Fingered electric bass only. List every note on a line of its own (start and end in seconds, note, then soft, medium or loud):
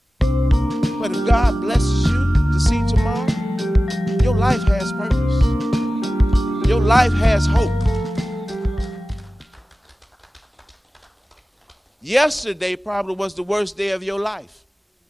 0.21 0.63 C2 loud
1.75 2.01 C2 medium
2.05 2.31 F1 loud
2.35 2.68 D2 medium
2.66 3.08 G1 loud
4.20 4.46 G1 loud
5.11 5.52 C2 loud
6.65 6.91 C2 medium
6.95 7.21 F1 loud
7.25 7.57 D2 medium
7.56 7.97 G1 loud
9.10 9.36 G1 medium